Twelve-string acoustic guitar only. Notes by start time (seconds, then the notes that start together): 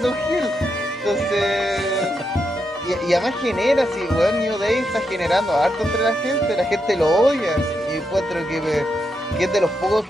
0.02 C3 G3 C4 D4 D#4
0.23 C4 D4 D#4
0.40 G3 C4 D4 D#4
0.60 D2 A2 D3 D4 F4 A4
0.82 D3 D4 F4 A4
1.00 D3 D4 F4 A4
1.19 D2 A2 D3 D4 F4 A4
1.40 D3 D4 F4 A4
1.58 D3 D4 F4 A4
1.77 D2 A2 D3 D4 F4 A4
1.98 D3 D4 F4 A4
2.17 D3 D4 F4 A4
2.35 A#3 D4 F4 A#4
2.56 D4 F4 A#4
2.74 A#3 D4 F4 A#4
2.93 A#3 D4 F4 A#4
3.15 A#3 D4 F4 A#4
3.33 D4 F4 A#4
3.52 A#3 D4 F4 A#4
3.73 D4 F4 A#4
3.91 A#3 D4 F4 A#4
4.09 D#3 G3 A#3 D#4 A#4
4.30 G3 D#4 A#4
4.48 G3 A#3 D#4 A#4
4.68 D#3 G3 A#3 D#4 A#4
4.88 G3 A#3 D#4 A#4
5.06 G3 D#4 A#4
5.25 D#3 G3 A#3 D#4 A#4
5.46 G3 D#4 A#4
5.65 G3 A#3 D#4 A#4
5.83 D2 A2 D3 D4 F4 A4
6.04 D3 D4 F4 A4
6.23 D3 D4 F4 A4
6.42 D2 A2 D3 D4 F4 A4
6.62 D3 D4 F4 A4
6.81 D3 D4 F4 A4
6.99 D2 A2 D3 D4 F4 A4
7.20 D3 D4 F4 A4
7.38 D3 D4 F4 A4
7.57 A#3 D4 F4 A#4
7.78 D4 F4 A#4
7.97 A#3 D4 F4 A#4
8.15 A#3 D4 F4 A#4
8.37 A#3 D4 F4 A#4
8.54 D4 F4 A#4
8.73 A#3 D4 F4 A#4
8.95 D4 F4 A#4
9.12 A#3 D4 F4 A#4
9.31 C3 G3 C4 D4 D#4
9.51 C4 D4 D#4
9.70 G3 C4 D4 D#4
9.89 C3 G3 C4 D4 D#4